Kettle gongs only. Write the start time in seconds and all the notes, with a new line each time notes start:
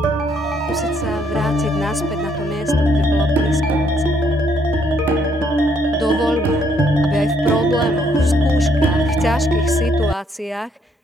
Already playing: D2
0.04 D5
0.68 D#4
1.35 D3
2.01 D#4
2.68 D4
2.73 D2
3.38 D#4
4.74 D#4
5.42 D4
6.09 D#4
6.78 D3
7.47 D#4
8.14 D4
8.19 D2
8.83 D#4